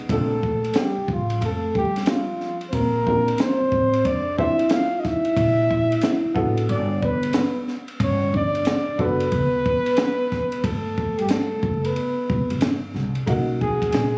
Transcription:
0.09 A#1 A3 C4 D4 F4 A4, kick, ride
0.43 kick
0.64 ride
0.74 G3 G4, snare, hi-hat pedal, ride
0.97 muted upright bass stroke
1.08 A1 F3 F4, kick
1.30 ride
1.41 F2 A3 A4, ride
1.74 G3 G4, kick
1.96 snare, ride
2.06 F3 F4, snare, hi-hat pedal, ride
2.40 snare
2.61 ride
2.69 A#1 C4 C5, kick, ride
2.74 A#3 A#4
3.06 C4 D4 F4 A#4, kick
3.28 ride
3.38 C4 C5, snare, hi-hat pedal, ride
3.60 muted upright bass stroke
3.72 A1, kick
3.93 ride
4.05 F2 D4 D5, kick, ride
4.38 C4 D4 E4 F4 C5 E5, kick
4.59 ride
4.69 F4 F5, snare, hi-hat pedal, ride
4.98 D#4 D#5
5.04 E4 E5, kick, snare
5.25 ride
5.37 A#1, kick, ride
5.71 kick
5.92 ride
6.01 snare, hi-hat pedal, ride
6.24 muted upright bass stroke
6.34 A1 B3 D4 F#4 A4, kick
6.57 ride
6.69 G1 D4 D5, ride
7.02 B3 B4, kick
7.23 ride
7.33 snare, hi-hat pedal, ride
7.68 snare
7.88 ride
8.00 G1 C#4 C#5, kick, ride
8.33 D4 D5, kick
8.55 ride
8.65 snare, hi-hat pedal, ride
8.87 muted upright bass stroke
8.98 F#1 B3 D4 F#4 A4 B4, kick
9.20 ride
9.32 D2, kick, ride
9.66 kick
9.86 ride
9.97 snare, hi-hat pedal, ride
10.31 kick, snare
10.52 ride
10.64 G1 A3 A4, kick, ride
10.98 kick
11.18 G3 G4, ride
11.29 A3 A4, snare, hi-hat pedal, ride
11.52 muted upright bass stroke
11.63 F#1, kick
11.83 B3 B4, ride
11.96 ride
12.30 E1, kick
12.50 F#1, ride
12.61 G1, snare, hi-hat pedal, ride
12.94 C2, snare
13.15 ride
13.26 B1 A#3 C#4 D#4 F#4, kick, ride
13.61 G#4 G#5, kick
13.82 kick, ride
13.92 A#1, snare, hi-hat pedal, ride

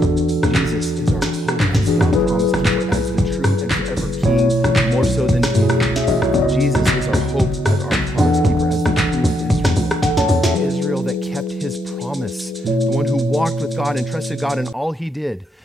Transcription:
Already playing: E3 D4 F#4 A4
0.02 E2, kick, shaker
0.17 shaker
0.29 open hi-hat, shaker
0.43 D2, cross-stick, shaker
0.55 kick, clap, shaker
0.70 shaker
0.81 E2, open hi-hat, shaker
0.96 shaker
1.07 kick, shaker
1.21 cross-stick, snare, shaker
1.33 open hi-hat, shaker
1.48 cross-stick, shaker
1.60 F#2, kick, clap, shaker
1.74 D2, kick, snare, mid tom, shaker
1.86 E3 D4 F#4 G#4, open hi-hat, shaker
2.01 E2, cross-stick, shaker
2.12 F#1 F#3 E4 G#4 B4, kick, shaker
2.27 shaker
2.39 open hi-hat, shaker
2.54 F#1, cross-stick, shaker
2.65 kick, clap, shaker
2.80 shaker
2.92 B1, cross-stick, open hi-hat, shaker
3.07 shaker
3.18 kick, shaker
3.32 shaker
3.44 cross-stick, mid tom, open hi-hat, shaker
3.58 shaker
3.71 F#1, kick, clap, shaker
3.85 shaker
3.97 F#1, open hi-hat, shaker
4.13 shaker
4.22 B1 B2 A3 E4 C#5, kick, shaker
4.38 shaker
4.50 open hi-hat, shaker
4.64 A1, cross-stick, shaker
4.76 kick, clap, shaker
4.91 shaker
5.02 B1, open hi-hat, shaker
5.17 shaker
5.29 kick, shaker
5.43 cross-stick, snare, shaker
5.55 B2 A3 E4 F#4, mid tom, open hi-hat, shaker
5.62 G#4
5.69 cross-stick, shaker
5.81 C#2, kick, clap, shaker
5.96 G#4 E5, snare, shaker
6.07 A1 F#4 D#5, open hi-hat, shaker
6.22 B1 E4 C#5, cross-stick, shaker
6.33 C#2 C#3 B3 F#4 D5, kick, shaker
6.42 D#5
6.49 shaker
6.60 open hi-hat, shaker
6.75 B1, cross-stick, shaker
6.86 kick, clap, shaker
7.02 shaker
7.13 C#2, cross-stick, open hi-hat, shaker
7.28 shaker
7.39 kick, shaker
7.54 shaker
7.66 cross-stick, mid tom, open hi-hat, shaker
7.80 shaker
7.92 B1, kick, clap, shaker
8.07 shaker
8.17 E2 E3 D4 G#4 F#5, open hi-hat, shaker
8.26 A4
8.34 shaker
8.45 E2, kick, shaker
8.59 shaker
8.71 open hi-hat, shaker
8.86 C#2, cross-stick, shaker
8.97 kick, clap, shaker
9.12 shaker
9.24 D2, open hi-hat, shaker
9.39 shaker
9.50 kick, shaker
9.64 E2, cross-stick, snare, shaker
9.76 C#2, open hi-hat, shaker
9.90 cross-stick, shaker
10.02 A4 F#5, kick, snare, shaker
10.17 D2 C#5 A5, snare, shaker
10.28 E2, open hi-hat, shaker
10.43 E2 G#4 E5, snare, shaker
10.54 F#3 E4 G#4 B4, shaker
10.70 shaker
10.82 shaker
10.96 shaker
11.08 shaker
11.23 shaker
11.35 shaker
11.49 shaker
11.60 shaker
11.74 shaker
11.86 shaker
12.01 shaker
12.14 shaker
12.28 shaker
12.39 shaker
12.55 shaker
12.64 B2 A3 E4 C#5, shaker
12.80 shaker
12.92 shaker
13.07 shaker
13.19 shaker
13.33 shaker
13.46 shaker
13.60 shaker
13.71 shaker
13.85 shaker
13.97 shaker
14.11 shaker
14.24 shaker
14.38 shaker
14.49 shaker
14.65 shaker

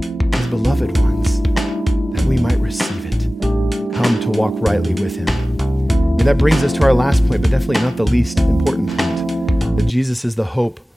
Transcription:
Already playing: D2 F3 A3 C4 E4
0.02 closed hi-hat
0.20 kick
0.33 cross-stick, snare, closed hi-hat
0.53 C4 E4
0.64 C2 D4 F4, closed hi-hat
0.84 F4 A4
0.94 A1 G3 A3 D4 E4, kick, closed hi-hat
1.25 kick, closed hi-hat
1.45 kick
1.55 G3 A3 D4 D#4, cross-stick, snare, closed hi-hat
1.65 E4
1.86 kick, closed hi-hat
2.17 E2, kick, closed hi-hat
2.37 closed hi-hat
2.50 kick, closed hi-hat
2.80 cross-stick, snare, closed hi-hat
3.12 A1, closed hi-hat
3.40 A1 G3 A3 D4 G4, closed hi-hat
3.72 closed hi-hat
3.93 snare
4.02 G3 A3 D4 E4, cross-stick, snare, closed hi-hat
4.34 closed hi-hat
4.66 E2, closed hi-hat
4.85 closed hi-hat
4.97 closed hi-hat
5.27 A#1, cross-stick, snare, closed hi-hat
5.59 C2, closed hi-hat
5.87 D2 F3 A3 C4 E4, kick, closed hi-hat
6.19 kick, closed hi-hat
6.40 kick
6.50 D2 F3 A3 C4 F4, cross-stick, snare, closed hi-hat
6.81 kick, closed hi-hat
7.12 A1, kick, closed hi-hat
7.32 closed hi-hat
7.44 kick, closed hi-hat
7.75 cross-stick, snare, closed hi-hat
8.06 C2, closed hi-hat
8.35 D2 F3 A3 C4 E4, kick, closed hi-hat
8.67 closed hi-hat
8.88 snare
8.97 D2 F3 A3 C4 E4, cross-stick, snare, closed hi-hat
9.29 closed hi-hat
9.49 kick
9.61 A1, closed hi-hat
9.80 closed hi-hat

